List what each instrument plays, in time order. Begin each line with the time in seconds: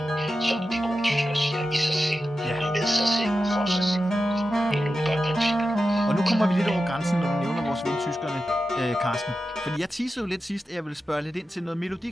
Already playing: bass clarinet D#3
0.08 cavaquinho B4 D#5 G#5
0.28 bass clarinet A#3, cavaquinho F#4 A#4 D#5 F#5
0.58 bass clarinet F#3
0.68 bass clarinet A#3, cavaquinho F4 A#4 D5 F5
0.91 cavaquinho A#4 D5 F5
1.10 bass clarinet D3, cavaquinho F4 A#4 D5 F5
1.33 cavaquinho A#4 D5 F5
1.52 bass clarinet D#3, cavaquinho F#4 A#4 D#5 F#5
1.94 cavaquinho F#4 A#4 D#5 F#5
2.19 bass clarinet D3
2.37 bass clarinet D#3, cavaquinho F#4 A#4 D#5 F#5
2.61 cavaquinho A#4 D#5 F#5
2.81 bass clarinet A#3, cavaquinho F#4 A#4 D#5 F#5
3.25 bass clarinet G#3, cavaquinho F#4 A#4 D#5 F#5
3.49 cavaquinho A#4 D#5 F#5
3.67 bass clarinet F#3, cavaquinho F#4 A#4 D#5 F#5
4.10 bass clarinet G#3, cavaquinho A#4 B4 D#5 G#5
4.51 bass clarinet A#3, cavaquinho A#4 D#5
4.55 cavaquinho B4 G#5
4.72 bass clarinet D3
4.94 bass clarinet D#3, cavaquinho A#4 B4 D#5 G#5
5.17 cavaquinho B4 D#5 G#5
5.34 bass clarinet A#3, cavaquinho C5 D#5 G#5 A#5
5.75 bass clarinet G#3, cavaquinho C5 D#5 G#5 A#5
5.96 cavaquinho D#5 G#5 A#5
6.17 bass clarinet F#3, cavaquinho C5 D#5 G#5 A#5
6.39 bass clarinet F#3, cavaquinho D#5 G#5 A#5
6.58 bass clarinet F3, cavaquinho D4 A#4 D5 F5
7.00 bass clarinet F3, cavaquinho D4 A#4 D5 F5
7.23 cavaquinho A#4 D5 F5
7.43 bass clarinet A#3, cavaquinho D4 A#4 D5 F5
7.85 cavaquinho F#4 A#4 D#5 F5
8.27 cavaquinho F#4 A#4 D#5 F5
8.48 cavaquinho A#4 D#5 F5
8.69 cavaquinho F#4 A#4 D#5 F5
8.93 cavaquinho A#4 D#5 F5
9.13 cavaquinho A#4 B4 D#5 G#5
9.56 cavaquinho A#4 B4 D#5 G#5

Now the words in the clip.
som, de gode tyskere siger, i sig selv, Ja. med sig selv og for sig selv endnu et godt princip. Og nu kommer vi lidt over grænsen, når du nævner vores ven tyskerne, øh, Karsten. Fordi jeg teasede jo lidt sidst, at jeg ville spørge lidt ind til noget Melodi